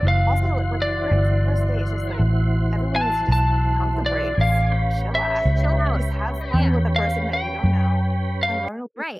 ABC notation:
X:1
M:12/8
L:1/8
Q:3/8=55
K:Ador
V:1 name="Lead electric guitar"
=f2 d4 z2 a a2 d | =f2 e4 z f g3 f |]
V:2 name="Tonewheel organ"
[E,Fc]12 | [D^Gc] [^C=GB]8- [CGB]3 |]
V:3 name="Fingered electric bass" clef=bass
F,,,3 G,,,3 A,,,3 B,,,3 | A,,,3 ^C,,3 E,,3 F,,3 |]